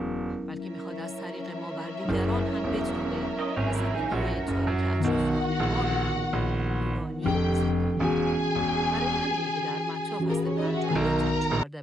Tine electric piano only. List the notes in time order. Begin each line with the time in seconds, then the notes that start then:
Already playing: F#3 C#4 E4 A#4
2.05 F#3 C#4
2.10 E4 A#4
5.00 D#3 B3
5.05 D#4 A#4
7.24 F3 D4 G4
7.28 G#4
7.35 A4
7.97 E3 C#4
8.02 F#4 G#4
10.20 E3 C#4 F#4 G4
10.30 G#4
10.90 D#3 B3
10.96 D#4 A4
11.05 A#4